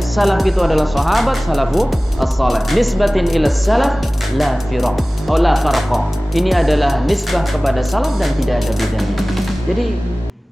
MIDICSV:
0, 0, Header, 1, 3, 480
1, 0, Start_track
1, 0, Tempo, 382166
1, 500, Time_signature, 4, 2, 24, 8
1, 12934, End_track
2, 0, Start_track
2, 0, Title_t, "Detuned saw bass"
2, 0, Program_c, 0, 39
2, 0, Note_on_c, 0, 34, 92
2, 477, Note_off_c, 0, 34, 0
2, 499, Note_on_c, 0, 27, 91
2, 4318, Note_off_c, 0, 27, 0
2, 4337, Note_on_c, 0, 32, 86
2, 11997, Note_off_c, 0, 32, 0
2, 12020, Note_on_c, 0, 34, 82
2, 12934, Note_off_c, 0, 34, 0
2, 12934, End_track
3, 0, Start_track
3, 0, Title_t, "Drums"
3, 20, Note_on_c, 9, 42, 84
3, 145, Note_off_c, 9, 42, 0
3, 261, Note_on_c, 9, 42, 54
3, 305, Note_off_c, 9, 42, 0
3, 305, Note_on_c, 9, 42, 72
3, 341, Note_off_c, 9, 42, 0
3, 341, Note_on_c, 9, 42, 92
3, 466, Note_off_c, 9, 42, 0
3, 498, Note_on_c, 9, 36, 123
3, 501, Note_on_c, 9, 42, 86
3, 501, Note_on_c, 9, 49, 46
3, 624, Note_off_c, 9, 36, 0
3, 627, Note_off_c, 9, 42, 0
3, 627, Note_off_c, 9, 49, 0
3, 741, Note_on_c, 9, 42, 67
3, 866, Note_off_c, 9, 42, 0
3, 981, Note_on_c, 9, 42, 84
3, 1107, Note_off_c, 9, 42, 0
3, 1218, Note_on_c, 9, 36, 63
3, 1220, Note_on_c, 9, 46, 93
3, 1288, Note_on_c, 9, 42, 71
3, 1343, Note_off_c, 9, 36, 0
3, 1346, Note_off_c, 9, 46, 0
3, 1354, Note_off_c, 9, 42, 0
3, 1354, Note_on_c, 9, 42, 52
3, 1407, Note_off_c, 9, 42, 0
3, 1407, Note_on_c, 9, 42, 69
3, 1458, Note_off_c, 9, 42, 0
3, 1458, Note_on_c, 9, 39, 124
3, 1458, Note_on_c, 9, 42, 83
3, 1584, Note_off_c, 9, 39, 0
3, 1584, Note_off_c, 9, 42, 0
3, 1700, Note_on_c, 9, 39, 71
3, 1700, Note_on_c, 9, 42, 75
3, 1826, Note_off_c, 9, 39, 0
3, 1826, Note_off_c, 9, 42, 0
3, 1939, Note_on_c, 9, 42, 82
3, 2065, Note_off_c, 9, 42, 0
3, 2179, Note_on_c, 9, 42, 55
3, 2224, Note_off_c, 9, 42, 0
3, 2224, Note_on_c, 9, 42, 72
3, 2260, Note_off_c, 9, 42, 0
3, 2260, Note_on_c, 9, 42, 89
3, 2386, Note_off_c, 9, 42, 0
3, 2417, Note_on_c, 9, 36, 127
3, 2421, Note_on_c, 9, 42, 84
3, 2421, Note_on_c, 9, 49, 45
3, 2543, Note_off_c, 9, 36, 0
3, 2546, Note_off_c, 9, 42, 0
3, 2546, Note_off_c, 9, 49, 0
3, 2662, Note_on_c, 9, 42, 65
3, 2788, Note_off_c, 9, 42, 0
3, 2790, Note_on_c, 9, 36, 119
3, 2900, Note_on_c, 9, 42, 79
3, 2916, Note_off_c, 9, 36, 0
3, 3026, Note_off_c, 9, 42, 0
3, 3140, Note_on_c, 9, 46, 84
3, 3207, Note_on_c, 9, 42, 68
3, 3266, Note_off_c, 9, 46, 0
3, 3273, Note_off_c, 9, 42, 0
3, 3273, Note_on_c, 9, 42, 48
3, 3327, Note_off_c, 9, 42, 0
3, 3327, Note_on_c, 9, 42, 67
3, 3379, Note_off_c, 9, 42, 0
3, 3379, Note_on_c, 9, 39, 117
3, 3379, Note_on_c, 9, 42, 77
3, 3505, Note_off_c, 9, 39, 0
3, 3505, Note_off_c, 9, 42, 0
3, 3619, Note_on_c, 9, 42, 74
3, 3745, Note_off_c, 9, 42, 0
3, 3860, Note_on_c, 9, 42, 76
3, 3986, Note_off_c, 9, 42, 0
3, 4101, Note_on_c, 9, 42, 53
3, 4145, Note_off_c, 9, 42, 0
3, 4145, Note_on_c, 9, 42, 67
3, 4180, Note_off_c, 9, 42, 0
3, 4180, Note_on_c, 9, 42, 84
3, 4306, Note_off_c, 9, 42, 0
3, 4337, Note_on_c, 9, 36, 126
3, 4341, Note_on_c, 9, 42, 76
3, 4341, Note_on_c, 9, 49, 49
3, 4463, Note_off_c, 9, 36, 0
3, 4467, Note_off_c, 9, 42, 0
3, 4467, Note_off_c, 9, 49, 0
3, 4581, Note_on_c, 9, 42, 62
3, 4706, Note_off_c, 9, 42, 0
3, 4821, Note_on_c, 9, 42, 77
3, 4946, Note_off_c, 9, 42, 0
3, 5058, Note_on_c, 9, 36, 60
3, 5061, Note_on_c, 9, 46, 90
3, 5126, Note_on_c, 9, 42, 64
3, 5184, Note_off_c, 9, 36, 0
3, 5186, Note_off_c, 9, 46, 0
3, 5194, Note_off_c, 9, 42, 0
3, 5194, Note_on_c, 9, 42, 50
3, 5247, Note_off_c, 9, 42, 0
3, 5247, Note_on_c, 9, 42, 64
3, 5301, Note_off_c, 9, 42, 0
3, 5301, Note_on_c, 9, 39, 118
3, 5301, Note_on_c, 9, 42, 76
3, 5426, Note_off_c, 9, 39, 0
3, 5426, Note_off_c, 9, 42, 0
3, 5542, Note_on_c, 9, 39, 70
3, 5542, Note_on_c, 9, 42, 69
3, 5668, Note_off_c, 9, 39, 0
3, 5668, Note_off_c, 9, 42, 0
3, 5782, Note_on_c, 9, 42, 74
3, 5907, Note_off_c, 9, 42, 0
3, 6024, Note_on_c, 9, 42, 49
3, 6066, Note_off_c, 9, 42, 0
3, 6066, Note_on_c, 9, 42, 68
3, 6103, Note_off_c, 9, 42, 0
3, 6103, Note_on_c, 9, 42, 84
3, 6228, Note_off_c, 9, 42, 0
3, 6259, Note_on_c, 9, 36, 117
3, 6262, Note_on_c, 9, 42, 75
3, 6262, Note_on_c, 9, 49, 51
3, 6384, Note_off_c, 9, 36, 0
3, 6388, Note_off_c, 9, 42, 0
3, 6388, Note_off_c, 9, 49, 0
3, 6501, Note_on_c, 9, 42, 62
3, 6627, Note_off_c, 9, 42, 0
3, 6632, Note_on_c, 9, 36, 111
3, 6742, Note_on_c, 9, 42, 80
3, 6758, Note_off_c, 9, 36, 0
3, 6868, Note_off_c, 9, 42, 0
3, 6981, Note_on_c, 9, 46, 94
3, 7049, Note_on_c, 9, 42, 60
3, 7107, Note_off_c, 9, 46, 0
3, 7115, Note_off_c, 9, 42, 0
3, 7115, Note_on_c, 9, 42, 48
3, 7169, Note_off_c, 9, 42, 0
3, 7169, Note_on_c, 9, 42, 61
3, 7223, Note_off_c, 9, 42, 0
3, 7223, Note_on_c, 9, 39, 118
3, 7223, Note_on_c, 9, 42, 77
3, 7348, Note_off_c, 9, 39, 0
3, 7348, Note_off_c, 9, 42, 0
3, 7463, Note_on_c, 9, 42, 72
3, 7588, Note_off_c, 9, 42, 0
3, 7702, Note_on_c, 9, 42, 81
3, 7828, Note_off_c, 9, 42, 0
3, 7941, Note_on_c, 9, 42, 49
3, 7985, Note_off_c, 9, 42, 0
3, 7985, Note_on_c, 9, 42, 66
3, 8021, Note_off_c, 9, 42, 0
3, 8021, Note_on_c, 9, 42, 81
3, 8147, Note_off_c, 9, 42, 0
3, 8180, Note_on_c, 9, 36, 116
3, 8183, Note_on_c, 9, 42, 78
3, 8183, Note_on_c, 9, 49, 51
3, 8306, Note_off_c, 9, 36, 0
3, 8308, Note_off_c, 9, 42, 0
3, 8308, Note_off_c, 9, 49, 0
3, 8423, Note_on_c, 9, 42, 62
3, 8548, Note_off_c, 9, 42, 0
3, 8663, Note_on_c, 9, 42, 80
3, 8788, Note_off_c, 9, 42, 0
3, 8899, Note_on_c, 9, 36, 57
3, 8903, Note_on_c, 9, 46, 91
3, 8968, Note_on_c, 9, 42, 61
3, 9025, Note_off_c, 9, 36, 0
3, 9028, Note_off_c, 9, 46, 0
3, 9035, Note_off_c, 9, 42, 0
3, 9035, Note_on_c, 9, 42, 50
3, 9090, Note_off_c, 9, 42, 0
3, 9090, Note_on_c, 9, 42, 67
3, 9143, Note_off_c, 9, 42, 0
3, 9143, Note_on_c, 9, 39, 118
3, 9143, Note_on_c, 9, 42, 81
3, 9269, Note_off_c, 9, 39, 0
3, 9269, Note_off_c, 9, 42, 0
3, 9383, Note_on_c, 9, 39, 67
3, 9383, Note_on_c, 9, 42, 72
3, 9509, Note_off_c, 9, 39, 0
3, 9509, Note_off_c, 9, 42, 0
3, 9623, Note_on_c, 9, 42, 80
3, 9748, Note_off_c, 9, 42, 0
3, 9864, Note_on_c, 9, 42, 51
3, 9908, Note_off_c, 9, 42, 0
3, 9908, Note_on_c, 9, 42, 69
3, 9942, Note_off_c, 9, 42, 0
3, 9942, Note_on_c, 9, 42, 84
3, 10068, Note_off_c, 9, 42, 0
3, 10102, Note_on_c, 9, 42, 85
3, 10102, Note_on_c, 9, 49, 48
3, 10227, Note_off_c, 9, 42, 0
3, 10227, Note_off_c, 9, 49, 0
3, 10341, Note_on_c, 9, 39, 57
3, 10341, Note_on_c, 9, 42, 64
3, 10467, Note_off_c, 9, 39, 0
3, 10467, Note_off_c, 9, 42, 0
3, 10580, Note_on_c, 9, 42, 87
3, 10706, Note_off_c, 9, 42, 0
3, 10821, Note_on_c, 9, 46, 99
3, 10889, Note_on_c, 9, 42, 67
3, 10947, Note_off_c, 9, 46, 0
3, 10955, Note_off_c, 9, 42, 0
3, 10955, Note_on_c, 9, 42, 51
3, 11007, Note_off_c, 9, 42, 0
3, 11007, Note_on_c, 9, 42, 67
3, 11062, Note_off_c, 9, 42, 0
3, 11062, Note_on_c, 9, 39, 119
3, 11062, Note_on_c, 9, 42, 86
3, 11187, Note_off_c, 9, 39, 0
3, 11187, Note_off_c, 9, 42, 0
3, 11302, Note_on_c, 9, 38, 69
3, 11302, Note_on_c, 9, 42, 73
3, 11427, Note_off_c, 9, 38, 0
3, 11427, Note_off_c, 9, 42, 0
3, 11541, Note_on_c, 9, 38, 77
3, 11541, Note_on_c, 9, 42, 82
3, 11667, Note_off_c, 9, 38, 0
3, 11667, Note_off_c, 9, 42, 0
3, 11676, Note_on_c, 9, 38, 76
3, 11783, Note_off_c, 9, 38, 0
3, 11783, Note_on_c, 9, 38, 106
3, 11783, Note_on_c, 9, 42, 53
3, 11827, Note_off_c, 9, 42, 0
3, 11827, Note_on_c, 9, 42, 72
3, 11862, Note_off_c, 9, 42, 0
3, 11862, Note_on_c, 9, 42, 91
3, 11909, Note_off_c, 9, 38, 0
3, 11916, Note_on_c, 9, 38, 92
3, 11988, Note_off_c, 9, 42, 0
3, 12041, Note_off_c, 9, 38, 0
3, 12934, End_track
0, 0, End_of_file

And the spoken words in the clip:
salaf itu adalah sahabat salafu as-salih. Nisbatin ila salaf la firaq atau la farqa. Ini adalah nisbah kepada salaf dan tidak ada bedanya. Jadi